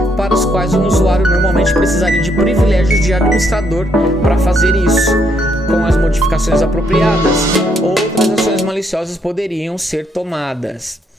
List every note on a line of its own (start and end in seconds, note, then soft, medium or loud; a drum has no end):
0.00 0.91 F#1 medium
0.00 4.20 D3 medium
0.00 0.69 F#3 medium
0.00 0.89 A3 medium
0.00 4.20 B3 medium
0.00 0.70 D4 medium
0.00 0.90 F#4 medium
0.00 0.70 A4 medium
0.00 0.71 B4 medium
0.00 0.71 E5 medium
0.31 0.91 A3 loud
0.31 0.91 D4 medium
0.31 0.91 F#4 medium
0.31 0.91 B4 medium
0.31 0.91 D5 loud
0.31 0.89 C#6 medium
0.72 0.90 F#3 medium
0.72 0.91 D4 medium
0.72 0.91 A4 medium
0.72 0.91 B4 medium
0.72 0.91 E5 medium
0.91 2.57 G#1 medium
0.91 2.35 G#3 medium
0.91 4.21 G#3 medium
0.91 1.53 G#3 medium
0.91 1.53 D4 medium
0.91 2.35 E4 medium
0.91 5.86 E4 medium
0.91 1.53 E4 medium
0.91 2.36 F#4 medium
0.91 1.53 B4 medium
0.91 2.36 B4 medium
0.91 1.53 D5 loud
0.91 2.37 D5 loud
1.25 1.31 F#6 medium
1.35 1.42 F#6 medium
1.55 1.65 G#3 medium
1.55 1.65 D4 medium
1.55 1.65 E4 medium
1.55 1.65 B4 medium
1.55 1.65 D5 loud
1.66 1.73 G#6 medium
1.76 3.18 G#3 medium
1.76 3.18 D4 medium
1.76 3.18 E4 medium
1.76 3.18 B4 medium
1.76 3.18 D5 medium
1.76 1.83 G#6 medium
2.08 2.18 B6 medium
2.37 2.55 G#3 medium
2.37 2.56 E4 medium
2.37 2.56 F#4 medium
2.37 2.57 B4 medium
2.37 2.57 D5 loud
2.56 4.22 G#1 medium
2.56 4.00 G#3 medium
2.56 4.01 E4 medium
2.56 4.01 F#4 medium
2.56 4.02 B4 medium
2.56 4.02 D5 loud
2.91 3.01 C#7 medium
3.21 3.36 G#3 medium
3.21 3.36 D4 medium
3.21 3.36 E4 medium
3.21 3.36 B4 medium
3.21 3.36 F#5 medium
3.32 3.38 B6 medium
3.42 3.49 B6 medium
3.94 4.22 G#3 medium
3.94 4.22 D4 medium
3.94 4.22 E4 medium
3.94 4.22 B4 medium
3.94 4.22 D5 loud
4.03 4.21 G#3 medium
4.03 4.22 E4 medium
4.03 4.22 F#4 medium
4.03 4.22 B4 medium
4.03 4.22 D5 loud
4.22 5.88 A1 medium
4.22 5.88 C#3 medium
4.22 5.66 A3 medium
4.22 7.52 A3 medium
4.22 4.84 A3 loud
4.22 4.84 C#4 medium
4.22 5.66 E4 medium
4.22 4.84 E4 medium
4.22 5.88 G#4 medium
4.22 5.67 G#4 medium
4.22 4.84 G#4 medium
4.22 5.67 B4 medium
4.22 4.84 C#5 loud
4.26 5.68 C#5 medium
4.56 4.62 F#6 medium
4.66 4.73 F#6 medium
4.86 4.96 A3 medium
4.86 4.96 C#4 medium
4.86 4.96 E4 medium
4.86 4.96 G#4 medium
4.86 4.96 C#5 loud
4.97 5.03 A6 medium
5.07 5.89 A3 medium
5.07 5.89 C#4 medium
5.07 5.89 E4 medium
5.07 5.89 G#4 medium
5.07 5.89 C#5 medium
5.07 5.14 A6 medium
5.39 5.94 F#6 medium
5.68 5.87 A3 medium
5.68 5.87 E4 medium
5.68 5.87 G#4 medium
5.68 5.88 B4 medium
5.68 5.88 C#5 loud
5.88 7.53 E1 medium
5.88 7.54 D3 medium
5.88 6.90 E3 medium
5.88 7.54 F#3 medium
5.88 6.91 E4 medium
5.88 7.54 E4 medium
5.88 6.91 F#4 medium
5.88 6.92 A4 medium
5.92 6.92 D5 loud
6.22 6.32 C#6 medium
6.52 6.67 E3 medium
6.52 6.67 A3 medium
6.52 6.67 D4 medium
6.52 6.67 F#4 medium
6.52 6.67 D5 medium
6.73 reverse cymbal medium
6.92 7.01 E3 medium
6.92 7.01 E4 medium
6.92 7.02 F#4 medium
6.92 7.02 A4 medium
6.92 7.02 C#5 loud
6.92 7.51 C#6 medium
7.02 7.52 E3 medium
7.02 7.52 E4 medium
7.02 7.53 F#4 medium
7.02 7.53 A4 medium
7.06 7.54 E5 loud
7.25 7.53 E3 medium
7.25 7.53 A3 medium
7.25 7.53 D4 medium
7.25 7.53 F#4 medium
7.25 7.53 B4 loud
7.53 8.72 C#3 medium
7.53 8.72 F#3 medium
7.53 8.15 A3 loud
7.53 8.72 A3 medium
7.53 8.72 C#4 medium
7.53 8.15 E4 medium
7.53 8.72 E4 medium
7.53 8.15 F#4 medium
7.53 8.72 G#4 medium
7.53 8.72 A4 medium
7.53 8.15 C#5 medium
7.53 8.15 F#5 loud
7.53 snare soft
7.53 closed hi-hat medium
7.53 riser medium
7.57 8.72 E5 loud
7.76 closed hi-hat medium
7.97 snare soft
7.97 closed hi-hat medium
8.17 8.27 A3 medium
8.17 8.27 E4 medium
8.17 8.27 F#4 medium
8.17 8.27 C#5 medium
8.17 8.27 F#5 loud
8.17 closed hi-hat soft
8.21 closed hi-hat medium
8.24 closed hi-hat medium
8.38 8.72 A3 medium
8.38 8.72 E4 medium
8.38 8.72 F#4 medium
8.38 8.72 C#5 medium
8.38 8.72 F#5 medium
8.38 snare medium
8.38 closed hi-hat medium
8.59 closed hi-hat medium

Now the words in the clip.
para os quais um usuário normalmente precisaria de privilégios de administrador para fazer isso. Com as modificações apropriadas, outras ações maliciosas poderiam ser tomadas.